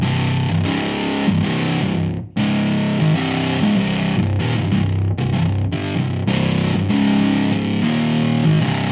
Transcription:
0.02 0.47 C2 medium
0.02 0.48 G2 medium
0.02 0.48 C3 loud
0.49 0.64 C2 medium
0.49 0.65 G2 medium
0.64 1.25 C#2 medium
0.64 1.26 G#2 medium
0.64 1.26 C#3 loud
1.27 1.41 C2 medium
1.27 1.42 G2 medium
1.43 1.80 C2 medium
1.43 1.81 G2 medium
1.43 1.81 C3 medium
1.82 2.15 C2 medium
1.82 2.15 G2 medium
2.37 2.98 C#2 medium
2.37 2.98 G#2 medium
2.37 2.99 C#3 loud
2.99 3.14 G#2 medium
2.99 3.14 D#3 medium
3.14 3.60 C2 medium
3.14 3.60 G2 medium
3.14 3.60 C3 medium
3.61 3.76 C#2 medium
3.61 3.77 G#2 loud
3.77 4.15 C2 medium
3.77 4.15 G2 medium
3.77 4.16 C3 medium
4.17 4.39 C2 medium
4.17 4.40 G2 medium
4.40 4.54 D#2 medium
4.40 4.55 A#2 loud
4.56 4.70 C2 medium
4.56 4.71 G2 medium
4.71 5.08 C2 medium
4.71 5.09 G2 medium
5.18 5.32 C2 medium
5.18 5.33 G2 medium
5.33 5.63 C2 medium
5.33 5.63 G2 medium
5.72 5.94 G2 medium
5.72 5.94 D3 loud
5.96 6.21 C2 medium
5.96 6.21 G2 medium
6.27 6.72 C2 loud
6.27 6.72 G2 medium
6.27 6.73 C3 loud
6.74 6.89 C2 medium
6.74 6.90 G2 medium
6.90 7.50 C#2 medium
6.90 7.51 G#2 medium
6.90 7.51 C#3 medium
7.52 7.82 C#2 medium
7.52 7.82 G#2 medium
7.52 7.83 C#3 loud
7.83 8.44 D#2 loud
7.83 8.44 A#2 loud
7.83 8.44 D#3 loud
8.45 8.59 G#2 medium
8.45 8.60 D#3 medium
8.60 8.92 C2 medium
8.60 8.92 G2 loud
8.60 8.92 C3 medium

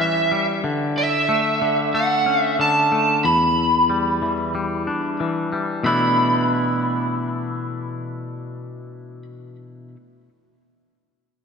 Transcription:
0.00 0.63 E3 soft
0.00 0.30 G3 soft
0.00 0.64 C#4 soft
0.00 0.46 E5 soft
0.32 0.64 G3 soft
0.64 1.60 D3 soft
0.98 1.98 E5 soft
1.29 1.93 A3 soft
1.62 2.58 D3 soft
1.94 2.91 A3 soft
1.94 2.41 F#5 soft
2.26 3.24 C#4 soft
2.41 2.56 E5 soft
2.59 3.24 D3 soft
2.59 3.27 A5 soft
2.92 3.25 A3 soft
3.25 4.87 E2 soft
3.25 5.16 B5 soft
3.90 4.54 G3 soft
4.22 5.19 E3 soft
4.55 5.51 G3 soft
4.87 5.85 D4 soft
5.20 5.84 E3 soft
5.53 5.85 G3 soft
5.84 9.95 B2 soft
5.84 9.96 E3 soft
5.84 9.96 A3 soft
5.84 9.97 D4 soft
5.84 9.97 E4 soft
5.84 9.22 B5 soft

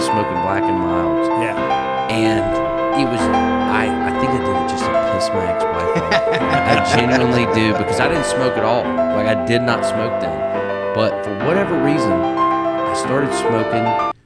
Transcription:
0.00 1.53 C2 medium
0.00 0.17 C5 medium
0.08 0.30 A5 medium
0.22 0.44 C5 medium
0.36 0.57 A5 medium
0.49 0.71 E4 medium
0.63 0.84 A5 medium
0.77 0.98 E4 medium
0.89 1.11 C5 medium
1.03 1.25 E4 medium
1.17 1.38 C5 medium
1.30 1.52 A5 medium
1.43 1.57 E4 medium
1.57 3.15 C2 medium
1.57 1.78 C5 medium
1.70 1.92 G5 loud
1.83 2.05 C5 medium
1.97 2.19 G5 medium
2.11 2.33 E4 medium
2.25 2.46 G5 medium
2.38 2.60 E4 medium
2.52 2.74 C5 medium
2.65 2.87 E4 medium
2.78 3.00 C5 medium
2.92 3.14 G5 medium
3.06 3.20 E4 medium
3.18 4.76 E1 loud
3.18 4.76 E2 loud
3.18 3.41 C5 medium
3.33 3.55 G5 loud
3.46 3.68 C5 medium
3.60 3.82 G5 medium
3.73 3.95 G4 medium
3.87 4.08 G5 medium
4.01 4.22 G4 medium
4.14 4.35 C5 medium
4.27 4.49 G4 medium
4.41 4.62 C5 medium
4.55 4.76 G5 medium
4.67 4.80 G4 medium
4.80 6.36 A1 loud
4.80 5.02 C5 medium
4.94 5.15 E5 loud
5.06 5.28 C5 medium
5.20 5.41 E5 medium
5.34 5.55 A4 medium
5.47 5.68 E5 medium
5.61 5.81 A4 medium
5.74 5.95 C5 medium
5.87 6.08 A4 medium
6.00 6.21 C5 medium
6.13 6.34 E5 medium
6.27 6.40 A4 medium
6.40 7.96 F1 medium
6.40 7.96 F2 loud
6.40 6.61 C5 medium
6.53 6.74 F5 loud
6.67 6.88 C5 medium
6.80 7.01 F5 medium
6.94 7.15 A4 medium
7.07 7.28 F5 medium
7.21 7.41 A4 medium
7.34 7.55 C5 medium
7.47 7.68 A4 medium
7.61 7.82 C5 medium
7.74 7.95 F5 medium
7.88 8.01 A4 medium
8.00 8.81 G1 medium
8.00 8.81 G2 medium
8.00 8.22 B4 medium
8.15 8.37 D5 loud
8.28 8.50 B4 medium
8.42 8.64 D5 medium
8.56 8.78 D4 medium
8.56 8.78 G4 medium
8.69 8.83 D5 medium
8.84 9.66 E2 medium
8.84 9.06 C5 medium
8.97 9.20 E5 medium
9.10 9.33 C5 medium
9.25 9.48 E5 medium
9.38 9.62 G4 medium
9.53 9.68 E5 medium
9.67 10.52 G1 medium
9.67 10.52 G2 medium
9.67 9.91 C5 medium
9.82 10.06 E5 medium
9.97 10.20 C5 medium
10.12 10.35 E5 medium
10.25 10.49 G4 medium
10.40 10.55 E5 medium
10.54 11.38 G2 medium
10.54 10.78 B4 medium
10.69 10.92 D5 medium
10.83 11.06 B4 medium
10.98 11.21 D5 medium
11.11 11.35 D4 medium
11.11 11.35 G4 medium
11.27 11.41 D5 medium
11.40 13.00 C2 loud
11.55 11.77 G2 medium
11.70 11.92 E4 medium
11.84 12.05 G4 medium
11.96 12.18 C5 medium
12.10 12.32 E5 medium
12.23 12.45 G5 medium
12.37 12.59 C6 medium
12.51 12.72 G5 medium
12.64 12.86 E5 medium
12.78 12.99 C5 medium
12.92 13.05 G4 medium
13.04 14.12 C2 medium
13.18 13.40 C3 medium
13.31 13.53 F4 medium
13.44 13.67 A4 medium
13.59 13.81 D5 medium
13.73 13.94 F5 medium
13.86 14.08 A5 medium
13.99 14.12 D6 loud

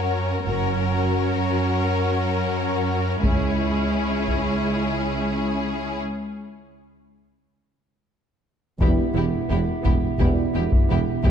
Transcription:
0.00 0.41 F#2 soft
0.00 0.41 C#4 soft
0.00 0.41 F#4 soft
0.00 0.45 A#4 soft
0.45 1.11 F#1 soft
0.45 3.20 F#2 medium
0.45 3.20 C#4 soft
0.45 3.20 F#4 soft
0.45 3.20 A#4 soft
3.23 3.89 C#2 soft
3.23 6.02 C#2 soft
3.23 5.98 C#4 medium
3.23 5.98 E4 soft
3.23 5.98 G#4 soft
3.23 taiko soft
4.28 taiko soft
8.80 8.89 E1 soft
8.80 8.95 E1 soft
8.80 8.89 E2 medium
8.80 9.05 B2 soft
8.80 9.04 G3 soft
8.80 8.89 B3 soft
8.80 11.30 B3 soft
8.80 9.06 B3 soft
8.80 11.30 E4 soft
8.80 8.89 E4 soft
8.80 9.06 E4 soft
8.80 8.90 G4 soft
8.80 11.30 G4 soft
8.80 11.30 E5 soft
8.80 taiko medium
9.15 9.23 E1 soft
9.15 9.30 E1 soft
9.15 9.24 E2 soft
9.15 9.23 B3 soft
9.15 9.24 E4 soft
9.15 9.24 G4 soft
9.48 9.58 E1 soft
9.48 9.65 E1 soft
9.48 9.59 E2 soft
9.48 9.56 B3 soft
9.48 9.58 E4 soft
9.48 9.58 G4 soft
9.83 9.93 E1 soft
9.83 9.99 E1 soft
9.83 9.93 E2 soft
9.83 9.91 B3 soft
9.83 9.93 E4 soft
9.83 9.93 G4 soft
9.83 taiko medium
10.19 10.27 E1 soft
10.19 10.35 E1 soft
10.19 10.29 E2 soft
10.19 10.44 B2 soft
10.19 10.44 G3 soft
10.19 10.28 B3 soft
10.19 10.44 B3 soft
10.19 10.27 E4 soft
10.19 10.44 E4 soft
10.19 10.27 G4 soft
10.19 taiko medium
10.53 10.69 E1 soft
10.53 10.63 E1 soft
10.53 10.64 E2 soft
10.53 10.61 B3 soft
10.53 10.63 E4 soft
10.53 10.63 G4 soft
10.72 taiko medium
10.89 11.03 E1 soft
10.89 10.98 E1 soft
10.89 10.99 E2 soft
10.89 10.97 B3 soft
10.89 10.98 E4 soft
10.89 10.98 G4 soft
11.23 11.30 E1 soft
11.23 11.30 E2 soft
11.23 11.30 B3 soft
11.23 11.30 E4 soft
11.23 11.30 G4 soft
11.23 taiko medium

